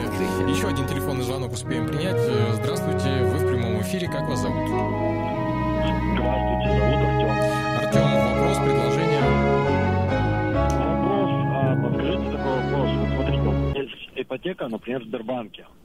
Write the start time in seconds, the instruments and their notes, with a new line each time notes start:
0.05 double bass section F#1, cello section F#2, harp F#2, viola section C#4 F#4, clarinet C#4, french horn section C#4 F#4, violin section A#4 A#5, oboe F#5, flute C#6
0.29 harp C#4
0.52 french horn section C#4, harp F#4
0.76 harp C#5
0.87 french horn section G#4
0.98 harp F#4, french horn section F#4
1.22 harp C#5
1.44 harp B2
1.65 double bass section D#2, viola section D#3, french horn section D#3, harp B3, oboe D#4, flute D#4, violin section D#4, cello section D#4, clarinet D#4
1.88 harp D#5
2.09 double bass section A#2, viola section A#3, french horn section A#3, oboe A#4, flute A#4, cello section A#4, clarinet A#4, violin section A#4, harp F#5
2.30 double bass section G#2, viola section G#3, french horn section G#3, oboe G#4, cello section G#4, flute G#4, violin section G#4, clarinet G#4
2.53 harp D#5
2.73 double bass section F#2, harp D#3, viola section F#3, french horn section F#3, oboe F#4, cello section F#4, flute F#4, violin section F#4, clarinet F#4
2.96 harp D#4
3.18 harp B4
3.40 harp D#6
3.61 harp D#5
3.84 harp B4
4.05 double bass section G#1, harp G#2, timpani G#2, viola section G#3, french horn section B3 D#4, clarinet D#5, violin section D#5 G#5, oboe G#5, flute B5
4.27 harp G#3, cello section B3
4.49 cello section D#4, clarinet D#5, harp D#5, flute A#5, oboe B5
4.71 cello section F#4, harp G#4
4.93 cello section E4, harp D#5, flute G#5
5.14 harp D#4, flute G#5
5.35 double bass section B1, harp B2, french horn section G#3 D#4, cello section D#4, clarinet D#5, oboe A#5, flute B5
5.57 harp G#3
5.78 harp D#5, oboe G#5, flute A#5
6.00 harp G#4, oboe B5
6.20 harp D#5, clarinet F#5, flute G#5, oboe A#5
6.42 harp D#4
6.63 double bass section C2, harp C3, french horn section G#3 D#4, viola section G#3, cello section G#4, clarinet D#5, violin section D#5 G#5, oboe G#5, flute G#5
6.86 harp G#3
7.28 harp G#4, cello section D#5
7.49 clarinet D#5, cello section D#5, oboe G#5, flute G#5
7.72 harp D#4
7.92 double bass section C#2, timpani C#3, harp C#3, viola section G#3, french horn section E4, clarinet C#5, cello section C#5, oboe E5, violin section E5 G#5, flute G#5
8.15 harp G#3
8.34 cello section G#4, harp C#5, clarinet C#5, oboe E5, flute G#5
8.99 cello section A4, harp C#5
9.21 double bass section C#2, harp C#3, viola section B3, french horn section B3 F4, cello section G#4, clarinet C#5, oboe F5, violin section F5 G#5, flute B5
9.43 harp F4 C#5
9.64 double bass section F#1, harp F#2, french horn section A3 F#4, viola section C#4, clarinet C#5, oboe F#5, violin section F#5 A5, flute A5
9.87 harp F#4 C#5, cello section F#4
10.08 double bass section G#1, harp G#2, french horn section G#3 F#4, viola section C4, cello section D#4, clarinet C5, oboe F#5, violin section F#5 G#5, flute G#5
10.31 harp F#4 C5
10.53 double bass section C#2, harp C#3, timpani C#3, french horn section G#3 E4, viola section C#4, cello section C#4, clarinet C#5, oboe E5, violin section E5 G#5, flute G#5
10.62 timpani C#3
10.70 timpani C#3
10.77 timpani C#3, harp G#3
10.85 timpani C#3
10.92 timpani C#3
10.98 timpani C#3, oboe C#5, harp C#5
11.08 timpani C#3
11.16 timpani C#3
11.22 timpani C#3, harp E5
11.31 timpani C#3
11.39 timpani C#3, oboe G#5
11.45 timpani C#3, harp G#4
11.54 timpani C#3
11.62 timpani C#3
11.66 timpani C#3, harp C#5, oboe F#5
11.78 timpani C#3
11.90 double bass section C#2, cello section C#3, harp C#3, timpani C#3, viola section G#3 E4, violin section C#4 C#5
12.01 viola section C#4 G#4
12.12 viola section G#3 E4, harp G#3
12.24 viola section C#4 G#4, violin section G#4 G#5
12.35 viola section G#3 E4, violin section F#4 F#5, harp C#5
12.46 viola section C#4 G#4
12.58 viola section G#3 E4, harp G#4
12.70 viola section C#4 G#4
12.80 viola section G#3 E4, violin section E4 E5, harp E5
12.92 viola section C#4 G#4
13.03 viola section G#3 E4, harp G#4
13.15 viola section C#4 G#4
13.26 harp C#3, timpani C#3, viola section F#3 C#4, violin section C#4 C#5
13.38 viola section A3 F#4
13.49 viola section F#3 C#4, harp A3
13.60 viola section A3 F#4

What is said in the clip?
Банк открытия Еще да. один телефонный звонок успеем принять. Э, здравствуйте, вы в прямом эфире. Как вас зовут? Здравствуйте, зовут Артем. Артем, вопрос, а... предложение? Вопрос, а, подскажите такой вопрос. Вот смотрите, у меня есть ипотека, например, в Сбербанке.